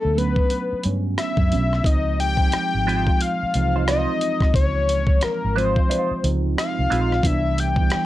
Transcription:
Already playing: tine electric piano F#3 A3 B3 D4, analog synth lead A4
0.05 fingered electric bass D2
0.16 tine electric piano F#3 A3 B3 C#4, analog synth lead B4, closed hi-hat
0.36 kick
0.50 closed hi-hat
0.73 muted fingered electric bass stroke
0.83 fingered electric bass G2, tine electric piano F#3 A3 B3 C#4, closed hi-hat
1.18 analog synth lead E5, cross-stick, closed hi-hat
1.37 fingered electric bass F#2, kick
1.51 fingered electric bass B1, tine electric piano F#3 A3 B3 C#4, closed hi-hat
1.73 cross-stick
1.84 fingered electric bass C#2, tine electric piano F3 G#3 C4 D#4, analog synth lead D#5, kick, closed hi-hat
2.20 analog synth lead G5, closed hi-hat
2.37 tine electric piano F3 G#3 C4 D#4, kick
2.52 muted clean electric guitar stroke, muted fingered electric bass stroke, cross-stick, closed hi-hat
2.75 fingered electric bass G#1
2.85 tine electric piano F3 G#3 C4 F4, clean electric guitar D#4 F4 C5, cross-stick, closed hi-hat
3.07 kick
3.21 analog synth lead F5, closed hi-hat
3.43 muted fingered electric bass stroke
3.54 fingered electric bass C2, tine electric piano E3 G#3 C4 D#4, closed hi-hat
3.61 tine electric piano F3
3.76 clean electric guitar D#4 F4 C5
3.88 clean electric guitar D#4 F4 C5, analog synth lead D#5, cross-stick, closed hi-hat
4.21 closed hi-hat
4.40 kick, cross-stick
4.54 fingered electric bass C#2, analog synth lead C#5, kick, closed hi-hat
4.89 closed hi-hat
5.07 kick
5.21 analog synth lead A#4, muted clean electric guitar stroke, muted fingered electric bass stroke, cross-stick, closed hi-hat
5.44 fingered electric bass G#1
5.56 tine electric piano F3 G#3 C4 F4, clean electric guitar D#4 F4 C5, analog synth lead C5, closed hi-hat
5.76 kick
5.89 clean electric guitar D#4 F4 C5, closed hi-hat
6.11 muted fingered electric bass stroke
6.23 fingered electric bass C#2, tine electric piano F3 G#3 C4 D#4, closed hi-hat
6.58 analog synth lead F5, muted clean electric guitar stroke, cross-stick, closed hi-hat
6.79 fingered electric bass C2
6.90 fingered electric bass A#1, tine electric piano F3 G#3 C4 F4, clean electric guitar D#4 F4 C5, closed hi-hat
7.12 cross-stick
7.23 fingered electric bass C2, tine electric piano E3 G3 B3 D4, analog synth lead E5, kick, closed hi-hat
7.58 analog synth lead G5, closed hi-hat
7.76 tine electric piano E3 G3, kick
7.80 tine electric piano B3 E4
7.90 muted clean electric guitar stroke, cross-stick, closed hi-hat

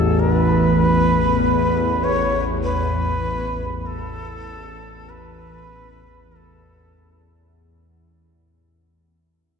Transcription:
Already playing: synth drone A1 E2, singing bowl A3, shakuhachi A4
0.20 shakuhachi A#4
0.31 shakuhachi B4
2.03 shakuhachi C#5
2.63 shakuhachi B4
3.86 shakuhachi A4
5.09 shakuhachi B4
6.31 shakuhachi A#4
6.35 shakuhachi A4

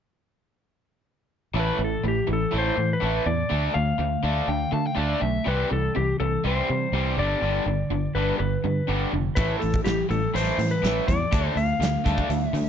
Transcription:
1.54 fingered electric bass A1, overdriven electric guitar A2 E3 A3
1.59 electric slide guitar B4
1.79 fingered electric bass A1, overdriven electric guitar A2 E3
1.84 electric slide guitar A4
2.04 fingered electric bass A1, overdriven electric guitar A2 E3
2.08 electric slide guitar G4
2.27 fingered electric bass A1, overdriven electric guitar A2 E3
2.33 electric slide guitar A4
2.52 fingered electric bass A1, overdriven electric guitar A2 E3 A3
2.58 electric slide guitar C5
2.76 overdriven electric guitar A2 E3, fingered electric bass A2
2.93 electric slide guitar B4
3.00 fingered electric bass A1, overdriven electric guitar A2 E3 A3
3.26 fingered electric bass E2, overdriven electric guitar A2 E3, electric slide guitar D5
3.49 fingered electric bass D2, overdriven electric guitar D3 A3 D4
3.74 fingered electric bass D2, overdriven electric guitar D3 A3, electric slide guitar F5
3.98 fingered electric bass D2, overdriven electric guitar D3 A3
4.23 fingered electric bass D2, overdriven electric guitar D3 A3 D4
4.47 fingered electric bass D2, overdriven electric guitar D3 A3, lead electric guitar G5
4.71 overdriven electric guitar D3 A3, fingered electric bass D3, lead electric guitar A5
4.87 lead electric guitar G5
4.95 fingered electric bass D2, overdriven electric guitar D3 A3 D4, lead electric guitar D5
5.20 fingered electric bass B1, overdriven electric guitar D3 A3, lead electric guitar E5
5.45 fingered electric bass C2, overdriven electric guitar C3 E3 G3 C4, electric slide guitar B4
5.70 fingered electric bass C2, overdriven electric guitar C3 E3 G3, electric slide guitar A4
5.95 fingered electric bass C2, overdriven electric guitar C3 E3 G3, electric slide guitar G4
6.20 fingered electric bass C2, overdriven electric guitar C3 E3 G3, electric slide guitar A4
6.44 fingered electric bass C2, overdriven electric guitar C3 E3 G3 C4, electric slide guitar C5
6.69 overdriven electric guitar C3 E3 G3, fingered electric bass C3
6.92 fingered electric bass C2, overdriven electric guitar C3 E3 G3 C4
7.17 fingered electric bass G1, overdriven electric guitar G2 D3 G3, electric slide guitar D5
7.42 fingered electric bass G1, overdriven electric guitar G2 D3 G3
7.66 fingered electric bass G1, overdriven electric guitar G2 D3
7.90 fingered electric bass G1, overdriven electric guitar G2 D3
8.15 fingered electric bass G1, overdriven electric guitar G2 D3 G3, electric slide guitar B4
8.38 fingered electric bass G1, overdriven electric guitar G2 D3, electric slide guitar B4
8.64 overdriven electric guitar G2 D3, fingered electric bass G2
8.87 fingered electric bass G1, overdriven electric guitar G2 D3 G3
9.13 fingered electric bass F1, overdriven electric guitar G2 D3
9.35 fingered electric bass A1, overdriven electric guitar A2 E3 A3, electric slide guitar B4, kick, closed hi-hat
9.60 fingered electric bass A1, overdriven electric guitar A2 E3, electric slide guitar A4, closed hi-hat
9.74 kick
9.84 fingered electric bass A1, overdriven electric guitar A2 E3, electric slide guitar G4, snare, closed hi-hat
10.09 fingered electric bass A1, overdriven electric guitar A2 E3, electric slide guitar A4, closed hi-hat
10.34 fingered electric bass A1, overdriven electric guitar A2 E3 A3, electric slide guitar C5, closed hi-hat
10.58 fingered electric bass A2, overdriven electric guitar A2 E3, closed hi-hat
10.71 electric slide guitar B4
10.82 fingered electric bass A1, overdriven electric guitar A2 E3 A3, snare, closed hi-hat
11.07 fingered electric bass E2, overdriven electric guitar A2 E3, electric slide guitar D5, kick, closed hi-hat
11.31 fingered electric bass D2, overdriven electric guitar D3 A3 D4, kick, closed hi-hat
11.56 fingered electric bass D2, overdriven electric guitar D3 A3, electric slide guitar F5, closed hi-hat
11.80 fingered electric bass D2, overdriven electric guitar D3 A3, snare, closed hi-hat
12.05 fingered electric bass D2, overdriven electric guitar D3 A3 D4, kick, closed hi-hat
12.18 kick
12.29 fingered electric bass D2, overdriven electric guitar D3 A3, closed hi-hat
12.48 electric slide guitar E5
12.53 fingered electric bass D3, overdriven electric guitar D3 A3, closed hi-hat

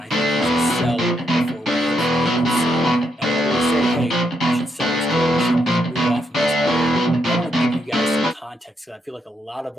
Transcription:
0.12 overdriven electric guitar D3 A3 D4
0.41 overdriven electric guitar E2 B2 E3
0.69 overdriven electric guitar B2 F#3
0.79 overdriven electric guitar E2 B2
0.90 muted overdriven electric guitar stroke
0.99 overdriven electric guitar A#2 F3
1.11 muted overdriven electric guitar stroke
1.20 muted overdriven electric guitar stroke
1.29 overdriven electric guitar E2 B2
1.40 muted overdriven electric guitar stroke
1.49 muted overdriven electric guitar stroke
1.67 overdriven electric guitar D3 A3 D4
1.97 overdriven electric guitar E2 B2 E3
2.26 overdriven electric guitar B2 F#3
2.36 overdriven electric guitar E2 B2
2.45 overdriven electric guitar B2 F#3
2.55 overdriven electric guitar E2 B2 E3
2.83 overdriven electric guitar E2 B2
2.93 muted overdriven electric guitar stroke
3.03 muted overdriven electric guitar stroke
3.22 overdriven electric guitar D3 A3 D4
3.51 overdriven electric guitar E2 B2 E3
3.82 overdriven electric guitar B2 F#3
3.92 overdriven electric guitar E2 B2
4.02 muted overdriven electric guitar stroke
4.11 overdriven electric guitar A#2 F3
4.22 muted overdriven electric guitar stroke
4.32 muted overdriven electric guitar stroke
4.41 overdriven electric guitar E2 B2
4.52 muted overdriven electric guitar stroke
4.60 muted overdriven electric guitar stroke
4.80 overdriven electric guitar D3 A3 D4
5.09 overdriven electric guitar E2 B2 E3
5.38 overdriven electric guitar B2 F#3
5.49 overdriven electric guitar E2 B2
5.58 muted overdriven electric guitar stroke
5.67 overdriven electric guitar A#2 F3
5.77 muted overdriven electric guitar stroke
5.86 muted overdriven electric guitar stroke
5.96 overdriven electric guitar E2 B2
6.06 muted overdriven electric guitar stroke
6.16 muted overdriven electric guitar stroke
6.35 overdriven electric guitar D3 A3 D4
6.66 overdriven electric guitar E2 B2 E3
6.96 overdriven electric guitar B2 F#3
7.05 overdriven electric guitar E2 B2
7.15 muted overdriven electric guitar stroke
7.25 overdriven electric guitar A#2 F3
7.35 muted overdriven electric guitar stroke
7.44 muted overdriven electric guitar stroke
7.54 overdriven electric guitar E2 B2
7.64 muted overdriven electric guitar stroke
7.74 muted overdriven electric guitar stroke
7.93 overdriven electric guitar D3 A3 D4
8.23 overdriven electric guitar E2 B2 E3

